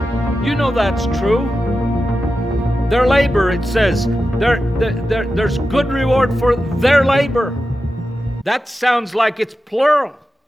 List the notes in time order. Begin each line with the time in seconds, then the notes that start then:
Already playing: A#1 A#2 A#3 C#4 F4 F5
0.12 A#1
0.27 C#2
0.41 A#1
0.55 A#1
0.83 F2
0.97 C#2
1.11 D#2
1.25 F3
1.53 A#1
1.67 G#2
1.81 A#2
1.95 F2
2.09 A#2
2.23 D#2
2.37 A#1
2.51 C#2
2.65 A#1
2.79 A#1
3.07 F2
3.21 C#2
3.35 D#2
3.49 F3
3.77 A#1
3.91 G#2
4.05 A#2
4.19 F2
4.33 A#2
4.47 D#2
4.61 A#1
4.75 C#2
4.89 A#1
5.03 A#1
5.31 F2
5.45 C#2
5.59 D#2
5.73 F3
6.01 A#1
6.15 G#2
6.29 A#2
6.43 A#1
6.57 F2
6.71 F2
6.85 F2
6.99 F2
7.13 C#3
7.27 A#1 A#2 A#4
7.55 F2
7.59 A#3
7.69 C#2
7.83 D#2
7.98 F3
8.25 A#1